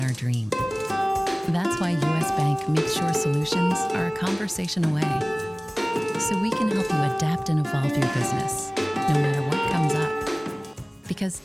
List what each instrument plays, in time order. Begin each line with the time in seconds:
0.02 closed hi-hat
0.08 closed hi-hat
0.15 closed hi-hat
0.34 closed hi-hat
0.52 nylon-string guitar C5, closed hi-hat
0.71 nylon-string guitar A4, closed hi-hat, open hi-hat
0.76 closed hi-hat
0.80 closed hi-hat
0.85 closed hi-hat
0.90 nylon-string guitar G4, closed hi-hat
1.27 snare, clap, closed hi-hat
1.65 nylon-string guitar F4, closed hi-hat
1.71 closed hi-hat
1.77 closed hi-hat
1.83 nylon-string guitar D4, closed hi-hat
2.02 808-style bass G1, nylon-string guitar F4, kick, closed hi-hat
2.21 808-style bass G1, nylon-string guitar G4, kick, open hi-hat
2.40 closed hi-hat
2.59 closed hi-hat
2.77 nylon-string guitar A4, snare, clap, closed hi-hat
2.96 808-style bass G2, nylon-string guitar G4, kick, closed hi-hat
3.02 closed hi-hat
3.08 closed hi-hat
3.15 808-style bass G1, nylon-string guitar A4, kick, closed hi-hat
3.34 closed hi-hat
3.52 808-style bass G1, nylon-string guitar A#4, kick, closed hi-hat
3.71 808-style bass F1, nylon-string guitar G4, kick, closed hi-hat, open hi-hat
3.76 closed hi-hat
3.80 closed hi-hat
3.85 closed hi-hat
3.90 nylon-string guitar A4, closed hi-hat
4.27 snare, clap, closed hi-hat
4.65 closed hi-hat
4.83 808-style bass G1, kick, closed hi-hat
5.02 808-style bass C2, nylon-string guitar G4, kick, closed hi-hat
5.21 808-style bass D#2, nylon-string guitar A4, kick, open hi-hat
5.40 closed hi-hat
5.59 closed hi-hat
5.77 nylon-string guitar A#4, snare, clap, closed hi-hat
5.96 808-style bass G2, nylon-string guitar A4, kick, closed hi-hat
6.02 closed hi-hat
6.08 closed hi-hat
6.15 808-style bass C2, nylon-string guitar A#4, kick, closed hi-hat
6.34 closed hi-hat
6.43 808-style bass D#2
6.52 808-style bass A#1, nylon-string guitar C5, kick, closed hi-hat
6.71 808-style bass A#1, nylon-string guitar A4, kick, closed hi-hat, open hi-hat
6.76 closed hi-hat
6.80 closed hi-hat
6.85 closed hi-hat
6.90 nylon-string guitar G4, closed hi-hat
6.99 808-style bass A#2
7.65 nylon-string guitar F4
7.83 nylon-string guitar D4
8.02 808-style bass G1, analog polysynth D2 A#2 G3, string section D3 G3 A#3 G4, nylon-string guitar F4, kick, closed hi-hat, crash
8.21 808-style bass G1, nylon-string guitar G4, kick, open hi-hat
8.40 closed hi-hat
8.59 closed hi-hat
8.77 nylon-string guitar A4, snare, clap, closed hi-hat
8.96 808-style bass G2, nylon-string guitar G4, kick, closed hi-hat
9.02 closed hi-hat
9.08 closed hi-hat
9.15 808-style bass G1, nylon-string guitar A4, kick, closed hi-hat
9.24 cross-stick
9.34 closed hi-hat
9.52 808-style bass G1, analog polysynth D2 A#2 G3, nylon-string guitar A#4, kick, closed hi-hat
9.71 808-style bass F1, nylon-string guitar G4, kick, closed hi-hat, open hi-hat
9.77 closed hi-hat
9.83 closed hi-hat
9.90 nylon-string guitar A4, closed hi-hat
9.96 closed hi-hat
10.02 closed hi-hat
10.27 snare, clap, closed hi-hat
10.46 808-style bass F1, kick
10.65 closed hi-hat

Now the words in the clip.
our dream. That's why US Bank makes sure solutions are a conversation away. So we can help you adapt and evolve your business, no matter what comes up. Because